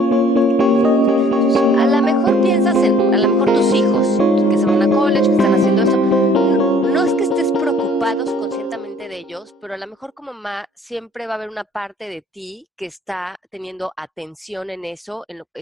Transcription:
Already playing: A#3 C#4 F4 C#5
0.11 A#3 C#4 F4 C#5
0.35 A#3 C#4 F4 C#5
0.59 A#3 C#4 G4 C#5
0.83 A#3 C#4 G4 D#5
1.08 A#3 C#4 G4 C#5
1.31 A#3 C#4 G4 C#5
1.55 A#3 C#4 G4 C#5
1.79 F5
2.04 A#4 G5
2.27 G#3 C4 F4 C5
2.75 G#3 C4 F4 C5
2.99 G#3 C4 F4 G4
3.23 G#3 C4 F4 C5
3.47 G#3 C4 F4 A#4
3.71 G#3 C4 F4 C5
3.95 G#3 C4 F4 C5
4.19 G#3 D#4 F4 C#5
4.67 G#3 D#4 F4 C#5
4.91 G#3 D#4 F4 C#5
5.15 G#3 D#4 F4 C5
5.39 G3 C4 E4 C5
5.62 G3 C4 E4 G4
5.86 G3 C4 E4 C5
6.11 G3 C4 E4 C5
6.35 C#4 F4 A#4
6.59 C#4 F4 C#5
6.83 C#4 F4 A#4
7.06 C#4 F4 A#4
7.30 C#4 F4 A#4
7.54 C#4 F4 A#4
7.78 C#4 F4 A#4
8.03 C#4 F4 A#4
8.27 C#4 G4 A#4
8.51 C#4 G4 C5
8.75 C#4 G4 A#4
8.99 C#4 G4 A#4
9.23 C#4 G4 A#4
9.46 C#4 G4 A#4
9.70 C#4 G4 A#4
9.94 C#4 G4 A#4

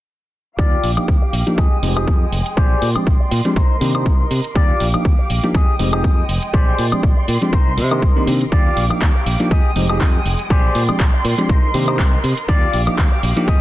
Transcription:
0.58 D#2 F4 G4 D5 F5 D6, kick, closed hi-hat
0.84 A#1, open hi-hat
0.97 F3 A#3 D4 D#4 G4, muted fingered electric bass stroke, closed hi-hat, high woodblock
1.08 D#2, kick, closed hi-hat
1.22 muted clean electric guitar stroke
1.33 A#1, muted clean electric guitar stroke, open hi-hat
1.46 F3 A#3 D4 D#4 G4, closed hi-hat
1.58 F2 G#3 G4 G#4 D#5 G5 D#6, kick, closed hi-hat
1.82 F1 F3 G#3 C4 D#4 G4, open hi-hat
1.96 F3 G#3 C4 D#4 G4 G#4 D#5, closed hi-hat, high woodblock
2.08 F2, kick, closed hi-hat
2.32 F1, open hi-hat
2.46 closed hi-hat
2.57 A#1 G4 G#4 C5 D5 C6, kick, closed hi-hat
2.82 A#2, open hi-hat
2.95 F3 G#3 C4 D4 G4, muted fingered electric bass stroke, closed hi-hat, high woodblock
3.07 A#1, kick, closed hi-hat
3.20 muted clean electric guitar stroke
3.31 A#2, muted clean electric guitar stroke, open hi-hat
3.45 F3 G#3 C4 D4 G4, closed hi-hat
3.56 C2 D#4 A#4 C5 D#5, kick, closed hi-hat
3.81 C3 D#3 A#3 C4 D4 G4, open hi-hat
3.94 D#3 A#3 C4 D4 D#4 G4 A#4 C5, closed hi-hat, high woodblock
4.06 C2, kick, closed hi-hat
4.31 C3, open hi-hat
4.44 closed hi-hat
4.55 D#2 F4 G4 D5 F5 D6, kick, closed hi-hat
4.80 A#1, open hi-hat
4.94 F3 A#3 D4 D#4 G4, muted fingered electric bass stroke, closed hi-hat, high woodblock
5.05 D#2, kick, closed hi-hat
5.18 muted clean electric guitar stroke
5.30 A#1, muted clean electric guitar stroke, open hi-hat
5.43 F3 A#3 D4 D#4 G4, closed hi-hat
5.54 F2 G#3 G4 G#4 D#5 G5 D#6, kick, closed hi-hat
5.79 F1 F3 G#3 C4 D#4 G4, open hi-hat
5.93 F3 G#3 C4 D#4 G4 G#4 D#5, closed hi-hat, high woodblock
6.04 F2, kick, closed hi-hat
6.29 F1, open hi-hat
6.43 closed hi-hat
6.53 A#1 G4 G#4 C5 D5 C6, kick, closed hi-hat
6.78 A#2, open hi-hat
6.92 F3 G#3 C4 D4 G4, muted fingered electric bass stroke, closed hi-hat, high woodblock
7.03 A#1, kick, closed hi-hat
7.17 muted clean electric guitar stroke
7.28 A#2, muted clean electric guitar stroke, open hi-hat
7.41 F3 G#3 C4 D4 G4, closed hi-hat
7.53 C2 D#4 A#4 C5 D#5, kick, closed hi-hat
7.77 C3, open hi-hat
7.91 D#3 A#3 C4 D4 D#4 G4 A#4 C5, closed hi-hat, high woodblock
8.02 C2, kick, closed hi-hat
8.16 D#3 A#3 C4 D4 G4
8.27 C3 D#3 A#3 C4 D4 G4, open hi-hat
8.41 closed hi-hat
8.52 D#2 F4 G4 D5 F5 D6, kick, closed hi-hat
8.77 A#1, open hi-hat
8.90 F3 A#3 D4 D#4 G4, muted fingered electric bass stroke, closed hi-hat, high woodblock
9.02 D#2, kick, clap, closed hi-hat
9.15 muted clean electric guitar stroke
9.26 A#1, muted clean electric guitar stroke, open hi-hat
9.39 F3 A#3 D4 D#4 G4, closed hi-hat
9.51 F2 G#3 G4 G#4 D#5 G5 D#6, kick, closed hi-hat
9.76 F1 F3 G#3 C4 D#4 G4, open hi-hat
9.89 F3 G#3 C4 D#4 G4 G#4 D#5, closed hi-hat, high woodblock
10.01 F2, kick, clap, closed hi-hat
10.25 F1, open hi-hat
10.39 closed hi-hat
10.50 A#1 G4 G#4 C5 D5 C6, kick, closed hi-hat
10.75 A#2, open hi-hat
10.88 F3 G#3 C4 D4 G4, muted fingered electric bass stroke, closed hi-hat, high woodblock
11.00 A#1, kick, clap, closed hi-hat
11.13 muted clean electric guitar stroke
11.25 A#2, muted clean electric guitar stroke, open hi-hat
11.38 F3 G#3 C4 D4 G4, closed hi-hat
11.49 C2 D#4 A#4 C5 D#5, kick, closed hi-hat
11.74 C3 D#3 A#3 C4 D4 G4, open hi-hat
11.87 D#3 A#3 C4 D4 D#4 G4 A#4 C5, closed hi-hat, high woodblock
11.99 C2, kick, clap, closed hi-hat
12.24 C3, open hi-hat
12.37 closed hi-hat
12.48 D#2 F4 G4 D5 F5 D6, kick, closed hi-hat
12.73 A#1, open hi-hat
12.87 F3 A#3 D4 D#4 G4, muted fingered electric bass stroke, closed hi-hat, high woodblock
12.98 D#2, kick, clap, closed hi-hat
13.11 muted clean electric guitar stroke
13.23 A#1, muted clean electric guitar stroke, open hi-hat
13.36 F3 A#3 D4 D#4 G4, closed hi-hat
13.47 F2 G#3 G4 G#4 D#5 G5 D#6, kick, closed hi-hat

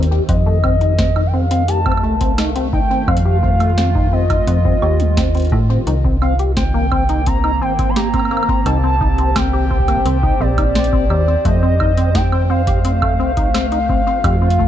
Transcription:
Already playing: D#2 D#3 A#3 C4 G4 C5
0.03 closed hi-hat
0.11 G4
0.29 F2 C4 D#5, kick, closed hi-hat
0.46 A3
0.64 C4, kick, high woodblock
0.81 D#4, closed hi-hat
0.99 C4, kick, snare, closed hi-hat
1.10 A3
1.16 D#4, high woodblock
1.27 G5
1.33 C4 F5
1.51 C4, closed hi-hat
1.68 G4 A5, closed hi-hat
1.86 C4, kick, high woodblock
1.92 high woodblock
1.97 high woodblock
2.03 C2 A3
2.21 C4, kick, closed hi-hat
2.38 D#4, snare, closed hi-hat, high woodblock
2.56 C4, closed hi-hat
2.73 D#4 G5, kick
2.80 F4
2.90 C4
3.08 F2 C4 F5, kick, high woodblock
3.17 closed hi-hat
3.25 G4
3.43 C4, kick
3.60 A3, closed hi-hat, high woodblock
3.78 C4, snare, closed hi-hat
3.95 D#4, kick
4.13 C4 D#5
4.30 D#4, kick, closed hi-hat, high woodblock
4.47 F2 C4, closed hi-hat
4.65 C4, kick
4.82 D#2 G4, high woodblock
5.00 G3, closed hi-hat
5.17 C4, kick, snare, closed hi-hat
5.35 C4, closed hi-hat
5.37 closed hi-hat
5.40 closed hi-hat
5.42 closed hi-hat
5.45 closed hi-hat
5.47 closed hi-hat
5.52 A2 A3, kick
5.70 C4
5.87 C2 D#4, closed hi-hat
6.04 C4, kick
6.21 C4 F5, high woodblock
6.39 G4, closed hi-hat
6.54 A#3 C4 G5, kick, snare, closed hi-hat
6.74 A#3
6.92 C4, kick, high woodblock
7.09 D#4, closed hi-hat
7.26 C4 A#5, kick, closed hi-hat
7.44 D#4, high woodblock
7.52 C5
7.61 G1 C4 G5
7.79 C4, kick, closed hi-hat
7.89 C6
7.96 G4 A#5, snare, closed hi-hat
8.14 C4, kick, closed hi-hat, high woodblock
8.19 high woodblock
8.25 high woodblock
8.31 A#3, high woodblock
8.37 G4, high woodblock
8.43 high woodblock
8.49 C4, kick
8.66 C2 D#4 A5, closed hi-hat, high woodblock
8.83 C4
9.01 D#4, kick
9.18 C4, closed hi-hat
9.36 C4 G5, kick, snare, closed hi-hat, high woodblock
9.53 G4
9.71 C4, kick
9.79 kick
9.88 A#3, kick, closed hi-hat, high woodblock
9.97 kick
10.05 C2 C4, closed hi-hat
10.23 D#4, kick
10.40 A#1 C4 D5
10.58 D#4, kick, closed hi-hat, high woodblock
10.75 C4, snare, closed hi-hat
10.84 closed hi-hat
10.93 C4, kick
11.10 D#2 G4, high woodblock
11.28 C4
11.45 F2 A3 D#5, kick, closed hi-hat
11.63 C4
11.80 D#4, kick, high woodblock
11.97 C4, closed hi-hat
12.15 D#4 G5, kick, snare, closed hi-hat
12.32 A3 C4, high woodblock
12.50 C4 F5
12.67 G4, kick, closed hi-hat
12.85 C4, closed hi-hat
13.02 A3, kick, high woodblock
13.19 C2 C4
13.37 D#4, kick, closed hi-hat
13.54 C4, snare, closed hi-hat, high woodblock
13.72 D#4, closed hi-hat
13.89 C4, kick
13.96 F4
14.07 C4
14.24 F2 G4, kick, closed hi-hat, high woodblock
14.42 C4
14.50 closed hi-hat
14.59 A3, kick

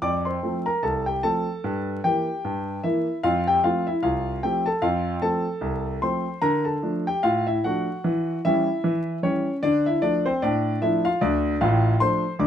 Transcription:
0.02 F2 D5 D6
0.25 C5 C6
0.43 F3 A3 C4
0.66 A#4 A#5
0.83 C2 A4 A5
1.06 G4 G5
1.23 F3 A3 C4 A4 A5
1.64 G2
2.04 E3 A#3 G4 G5
2.45 G2
2.84 E3 A#3 E4 E5
3.23 F2 F4 F5
3.47 G4 G5
3.64 F3 A3 C4 F4 F5
3.87 E4 E5
4.03 C2 F4 F5
4.43 F3 A3 C4 G4 G5
4.66 A4 A5
4.82 F2 F4 F5
5.22 F3 A3 C4 A4 A5
5.61 C2
6.02 F3 A3 C4 C5 C6
6.42 D3 A#4 A#5
6.65 A4 A5
6.83 F3 A3 D4
7.07 G4 G5
7.23 A2 F4 F5
7.47 E4 E5
7.64 F3 A3 D4 F#4 F#5
8.04 E3
8.45 E3 G3 C#4 E4 E5
8.84 E3
9.23 E3 G3 C#4 C#5
9.63 D3 D4 D5
9.86 E4 E5
10.02 F3 A3 D4 D5
10.26 C4 C5
10.42 A2 D4 D5
10.82 F3 A3 D4 E4 E5
11.05 F4 F5
11.21 D2 D3 D4 D5
11.61 A1 A2 F4 F5
12.00 F3 A3 D4 C5 C6
12.39 D2 D3 D5 D6

